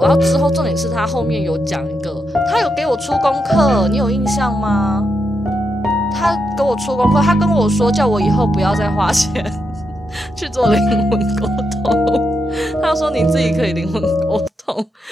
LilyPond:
<<
  \new Staff \with { instrumentName = "Grand piano" } { \time 9/8 \key cis \dorian \tempo 4. = 50 << { r1 r8 | r1 r8 | r2 <gis'' b'' dis''' ais'''>2~ <gis'' b'' dis''' ais'''>8 | r1 r8 | } \\ { cis''2. eis''4 g''8 | e''4 gis''4. fis''8 ais''8 gis''4 | b''4 fis''8 gis''4. r4. | eis''4 fis''8 eis''4 dis''8 dis''4 cis''8 | } >> }
  \new Staff \with { instrumentName = "Grand piano" } { \clef bass \time 9/8 \key cis \dorian e,4. dis2. | cis,4. gis,2. | gis,,4. dis,2. | cis,4. <dis' ais'>4. <e, dis' b'>4. | }
>>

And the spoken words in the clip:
然后之后重点是他后面有讲一个，他有给我出功课，你有印象吗？他给我出功课，他跟我说叫我以后不要再花钱去做灵魂沟通。他说你自己可以灵魂沟通，